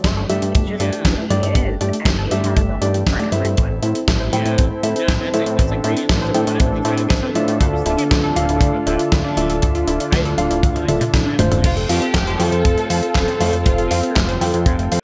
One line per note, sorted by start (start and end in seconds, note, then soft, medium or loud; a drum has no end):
0.04 0.27 G1 loud
0.04 0.11 G3 medium
0.04 kick loud
0.04 snare loud
0.04 closed hi-hat medium
0.17 0.24 A4 loud
0.29 0.41 G2 medium
0.29 0.77 A3 medium
0.29 0.77 D4 medium
0.29 0.36 G4 medium
0.29 0.77 G4 medium
0.29 0.77 E5 loud
0.29 closed hi-hat medium
0.42 0.53 G2 loud
0.42 0.54 D4 medium
0.42 closed hi-hat medium
0.55 0.66 G1 medium
0.55 0.66 A3 medium
0.55 kick loud
0.55 closed hi-hat medium
0.67 0.74 G3 medium
0.80 0.91 G2 medium
0.80 1.27 A3 medium
0.80 1.27 D4 medium
0.80 1.27 G4 medium
0.80 0.87 A4 medium
0.80 1.27 D5 medium
0.80 closed hi-hat medium
0.93 1.04 G4 medium
0.93 closed hi-hat soft
1.05 1.16 G1 medium
1.05 1.12 D4 medium
1.05 kick loud
1.05 snare loud
1.05 closed hi-hat medium
1.18 1.25 A3 loud
1.30 1.42 G2 loud
1.30 1.37 G3 medium
1.30 1.78 A3 medium
1.30 1.78 D4 medium
1.30 1.78 G4 medium
1.30 1.78 D5 loud
1.30 closed hi-hat medium
1.43 1.54 G2 medium
1.43 1.55 A4 medium
1.43 closed hi-hat soft
1.55 1.78 G1 loud
1.55 1.68 A4 medium
1.55 kick loud
1.55 closed hi-hat medium
1.68 1.80 G4 medium
1.81 1.92 G2 medium
1.81 1.94 A3 medium
1.81 1.94 D4 medium
1.81 1.88 D4 medium
1.81 1.94 G4 medium
1.81 1.94 D5 medium
1.81 closed hi-hat medium
1.93 2.05 A3 medium
1.93 closed hi-hat soft
2.05 2.28 G1 loud
2.05 2.13 G3 medium
2.05 kick loud
2.05 snare loud
2.05 closed hi-hat medium
2.19 2.25 A4 loud
2.31 2.42 G2 medium
2.31 2.79 A3 medium
2.31 2.79 D4 medium
2.31 2.79 G4 medium
2.31 2.38 G4 medium
2.31 2.79 E5 loud
2.31 closed hi-hat medium
2.44 2.55 G2 loud
2.44 2.56 D4 medium
2.44 closed hi-hat medium
2.56 2.79 G1 loud
2.56 2.68 A3 medium
2.56 kick loud
2.56 closed hi-hat medium
2.69 2.76 G3 medium
2.81 3.04 G2 loud
2.81 3.16 A3 medium
2.81 3.16 D4 medium
2.81 3.16 G4 medium
2.81 2.88 A4 medium
2.81 3.16 D5 medium
2.81 closed hi-hat medium
2.94 3.06 G4 medium
2.94 closed hi-hat soft
3.07 3.18 G1 medium
3.07 3.14 D4 medium
3.07 kick loud
3.07 snare loud
3.07 closed hi-hat medium
3.19 3.29 A3 medium
3.19 3.26 A3 loud
3.19 3.29 D4 medium
3.19 3.29 G4 medium
3.19 3.29 D5 medium
3.19 closed hi-hat soft
3.32 3.43 G2 medium
3.32 3.39 G3 medium
3.32 3.79 C4 medium
3.32 3.79 E4 medium
3.32 3.79 A4 medium
3.32 3.79 E5 medium
3.32 closed hi-hat medium
3.45 3.56 G2 medium
3.45 3.57 A4 medium
3.45 closed hi-hat soft
3.57 3.80 A1 loud
3.57 7.57 C4 medium
3.57 5.57 E4 medium
3.57 11.60 A4 loud
3.57 3.69 C5 medium
3.57 kick loud
3.57 closed hi-hat medium
3.70 3.82 A4 medium
3.82 3.94 A2 medium
3.82 3.96 C4 medium
3.82 3.89 E4 medium
3.82 3.96 E4 medium
3.82 3.96 A4 medium
3.82 3.96 E5 medium
3.82 closed hi-hat medium
3.95 4.06 C4 medium
3.95 closed hi-hat soft
4.08 4.30 A1 loud
4.08 4.15 A3 medium
4.08 kick loud
4.08 snare loud
4.08 closed hi-hat medium
4.20 4.27 C5 loud
4.33 4.44 A2 medium
4.33 4.80 C4 medium
4.33 4.80 E4 medium
4.33 4.80 A4 medium
4.33 4.40 A4 medium
4.33 4.80 G5 loud
4.33 closed hi-hat medium
4.45 4.57 A2 loud
4.45 4.57 E4 medium
4.45 closed hi-hat medium
4.58 4.70 A1 medium
4.58 4.69 C4 medium
4.58 kick loud
4.58 closed hi-hat medium
4.71 4.77 A3 medium
4.83 4.94 A2 medium
4.83 5.31 C4 medium
4.83 5.31 E4 medium
4.83 5.31 A4 medium
4.83 4.90 C5 medium
4.83 5.31 E5 medium
4.83 closed hi-hat medium
4.96 5.07 A4 medium
4.96 closed hi-hat soft
5.08 5.20 A1 medium
5.08 5.15 E4 medium
5.08 kick loud
5.08 snare loud
5.08 closed hi-hat medium
5.21 5.28 C4 loud
5.34 5.45 A2 loud
5.34 5.41 A3 medium
5.34 5.81 C4 medium
5.34 5.81 E4 medium
5.34 5.81 A4 medium
5.34 5.81 E5 loud
5.34 closed hi-hat medium
5.46 5.57 A2 medium
5.46 5.58 C5 medium
5.46 closed hi-hat medium
5.59 5.81 A1 loud
5.59 7.59 D4 medium
5.59 5.71 C5 medium
5.59 kick loud
5.59 closed hi-hat medium
5.72 5.84 A4 medium
5.84 5.95 A2 medium
5.84 5.97 C4 medium
5.84 5.97 E4 medium
5.84 5.91 E4 medium
5.84 5.97 A4 medium
5.84 5.97 E5 medium
5.84 closed hi-hat medium
5.97 6.08 C4 medium
5.97 closed hi-hat medium
6.09 6.32 A1 loud
6.09 6.16 A3 medium
6.09 kick loud
6.09 snare loud
6.09 closed hi-hat medium
6.22 6.29 C5 loud
6.34 6.46 A2 medium
6.34 6.82 C4 medium
6.34 6.82 E4 medium
6.34 6.41 A4 medium
6.34 6.82 A4 medium
6.34 6.82 G5 loud
6.34 closed hi-hat medium
6.47 6.58 A2 loud
6.47 6.59 E4 medium
6.47 closed hi-hat medium
6.60 6.82 A1 loud
6.60 6.71 C4 medium
6.60 kick loud
6.60 closed hi-hat medium
6.72 6.79 A3 medium
6.85 7.07 A2 loud
6.85 7.32 C4 medium
6.85 7.32 E4 medium
6.85 7.32 A4 medium
6.85 6.92 C5 medium
6.85 7.32 E5 medium
6.85 closed hi-hat medium
6.97 7.09 A4 medium
6.97 closed hi-hat medium
7.10 7.21 A1 medium
7.10 7.17 E4 medium
7.10 kick loud
7.10 snare loud
7.10 closed hi-hat medium
7.22 7.29 C4 loud
7.35 7.47 A2 medium
7.35 7.42 A3 medium
7.35 7.83 D4 medium
7.35 7.83 F4 medium
7.35 7.83 A4 medium
7.35 7.83 E5 medium
7.35 closed hi-hat medium
7.48 7.59 A2 loud
7.48 7.60 C5 medium
7.48 closed hi-hat medium
7.60 7.83 D2 loud
7.60 11.60 D3 medium
7.60 11.60 D4 medium
7.60 11.60 F4 medium
7.60 7.72 A4 medium
7.60 kick loud
7.60 closed hi-hat medium
7.73 7.85 F4 medium
7.86 7.97 D1 medium
7.86 7.99 D4 medium
7.86 7.93 E4 medium
7.86 7.99 F4 medium
7.86 7.99 A4 medium
7.86 7.99 E5 medium
7.86 closed hi-hat medium
7.98 8.10 D4 medium
7.98 closed hi-hat medium
8.11 8.33 D2 loud
8.11 8.18 A3 medium
8.11 kick loud
8.11 snare loud
8.11 closed hi-hat medium
8.24 8.30 A4 loud
8.36 8.47 D1 medium
8.36 8.84 D4 medium
8.36 8.84 F4 medium
8.36 8.43 F4 medium
8.36 8.84 A4 medium
8.36 8.84 F5 loud
8.36 closed hi-hat medium
8.49 8.60 D1 loud
8.49 8.61 E4 medium
8.49 closed hi-hat medium
8.61 8.72 D2 loud
8.61 8.73 D4 medium
8.61 kick loud
8.61 closed hi-hat medium
8.74 8.81 A3 medium
8.87 8.98 D1 loud
8.87 9.34 D4 medium
8.87 9.34 F4 medium
8.87 9.34 A4 medium
8.87 8.94 A4 medium
8.87 9.34 E5 medium
8.87 closed hi-hat medium
8.99 9.11 F4 medium
8.99 closed hi-hat medium
9.12 9.23 D2 medium
9.12 9.19 E4 medium
9.12 kick loud
9.12 snare loud
9.12 closed hi-hat medium
9.25 9.31 D4 loud
9.37 9.48 D1 loud
9.37 9.44 A3 medium
9.37 9.84 D4 medium
9.37 9.85 F4 medium
9.37 9.85 A4 medium
9.37 9.85 E5 loud
9.37 closed hi-hat medium
9.50 9.61 D1 medium
9.50 9.61 A4 medium
9.50 closed hi-hat medium
9.62 9.85 D2 loud
9.62 9.74 A4 medium
9.62 kick loud
9.62 closed hi-hat medium
9.75 9.87 F4 medium
9.75 closed hi-hat soft
9.87 9.99 D1 medium
9.87 10.01 D4 medium
9.87 9.94 E4 medium
9.87 10.01 F4 medium
9.87 10.01 A4 medium
9.87 10.01 E5 medium
9.87 closed hi-hat medium
10.00 10.12 D4 medium
10.00 closed hi-hat medium
10.12 10.35 D2 loud
10.12 10.20 A3 medium
10.12 kick loud
10.12 snare loud
10.12 closed hi-hat medium
10.25 10.32 A4 loud
10.25 closed hi-hat soft
10.38 10.49 D1 medium
10.38 10.85 D4 medium
10.38 10.85 F4 medium
10.38 10.45 F4 medium
10.38 10.85 A4 medium
10.38 10.85 F5 loud
10.38 closed hi-hat medium
10.51 10.62 D1 loud
10.51 10.63 E4 medium
10.51 closed hi-hat medium
10.63 10.86 D2 loud
10.63 10.75 D4 medium
10.63 kick loud
10.63 closed hi-hat medium
10.63 high tom medium
10.76 10.83 A3 medium
10.76 closed hi-hat soft
10.76 high tom medium
10.88 11.00 D1 loud
10.88 11.36 D4 medium
10.88 11.36 F4 medium
10.88 11.36 A4 medium
10.88 10.95 A4 medium
10.88 11.36 E5 medium
10.88 closed hi-hat medium
10.88 high tom medium
11.01 11.12 F4 medium
11.01 closed hi-hat medium
11.01 mid tom medium
11.14 11.25 D2 medium
11.14 11.20 E4 medium
11.14 kick loud
11.14 snare loud
11.14 closed hi-hat medium
11.14 mid tom medium
11.26 11.33 D4 loud
11.39 11.50 D1 medium
11.39 11.86 A3 medium
11.39 11.46 A3 medium
11.39 11.86 C4 medium
11.39 11.86 F4 medium
11.39 11.86 C5 loud
11.39 closed hi-hat medium
11.39 mid tom loud
11.51 11.63 D1 loud
11.51 11.63 A4 medium
11.51 closed hi-hat medium
11.51 mid tom medium
11.64 11.86 F1 loud
11.64 15.00 C4 medium
11.64 11.75 F4 loud
11.64 15.00 F4 medium
11.64 15.00 A4 loud
11.64 11.76 C5 medium
11.64 kick loud
11.64 closed hi-hat medium
11.64 crash loud
11.77 11.89 A4 medium
11.77 closed hi-hat soft
11.89 12.00 F2 medium
11.89 12.02 C4 medium
11.89 12.02 F4 medium
11.89 11.96 F4 medium
11.89 12.36 G4 loud
11.89 12.02 A4 medium
11.89 12.02 F5 medium
11.89 open hi-hat loud
12.02 12.13 C4 medium
12.02 closed hi-hat soft
12.14 12.37 F1 loud
12.14 12.21 A3 medium
12.14 kick loud
12.14 snare loud
12.14 clap loud
12.14 closed hi-hat medium
12.27 12.34 C5 loud
12.27 closed hi-hat soft
12.39 12.51 F2 medium
12.39 12.87 C4 medium
12.39 12.87 F4 medium
12.39 13.13 A4 loud
12.39 12.46 A4 medium
12.39 12.87 A4 medium
12.39 12.87 G5 loud
12.39 open hi-hat loud
12.52 12.63 F2 loud
12.52 12.64 F4 medium
12.52 closed hi-hat soft
12.65 12.76 F1 medium
12.65 12.76 C4 medium
12.65 kick loud
12.65 closed hi-hat medium
12.77 12.84 A3 medium
12.77 closed hi-hat soft
12.90 13.01 F2 medium
12.90 13.37 C4 medium
12.90 13.37 F4 medium
12.90 13.37 A4 medium
12.90 12.97 C5 medium
12.90 13.37 F5 medium
12.90 open hi-hat loud
13.03 13.14 A4 medium
13.03 closed hi-hat soft
13.15 13.26 F1 medium
13.15 13.22 F4 medium
13.15 13.62 A4 loud
13.15 kick loud
13.15 snare loud
13.15 clap loud
13.15 closed hi-hat medium
13.28 13.35 C4 loud
13.28 closed hi-hat soft
13.40 13.52 F2 loud
13.40 13.47 A3 medium
13.40 13.88 C4 medium
13.40 13.88 F4 medium
13.40 13.88 A4 medium
13.40 13.88 F5 loud
13.40 open hi-hat medium
13.53 13.64 F2 medium
13.53 13.64 C5 medium
13.53 closed hi-hat soft
13.65 13.88 F1 loud
13.65 14.16 F4 medium
13.65 13.78 C5 medium
13.65 kick loud
13.65 closed hi-hat medium
13.78 13.90 A4 medium
13.78 closed hi-hat soft
13.91 14.02 F2 medium
13.91 14.04 C4 medium
13.91 13.98 F4 medium
13.91 14.04 F4 medium
13.91 14.04 A4 medium
13.91 14.04 F5 medium
13.91 open hi-hat loud
14.03 14.15 C4 medium
14.03 closed hi-hat soft
14.16 14.38 F1 loud
14.16 14.23 A3 medium
14.16 kick loud
14.16 snare loud
14.16 clap medium
14.16 closed hi-hat medium
14.28 14.35 C5 loud
14.28 closed hi-hat soft
14.41 14.52 F2 medium
14.41 14.89 C4 loud
14.41 14.89 F4 medium
14.41 14.48 A4 medium
14.41 14.89 A4 medium
14.41 14.89 G5 loud
14.41 open hi-hat medium
14.54 14.65 F2 loud
14.54 14.66 F4 medium
14.54 closed hi-hat soft
14.66 14.89 F1 loud
14.66 14.78 C4 medium
14.66 kick loud
14.66 closed hi-hat medium
14.79 14.86 A3 medium
14.79 closed hi-hat soft
14.92 15.00 F2 loud
14.92 15.00 C4 medium
14.92 15.00 F4 medium
14.92 15.00 A4 medium
14.92 14.98 C5 medium
14.92 15.00 F5 medium
14.92 open hi-hat loud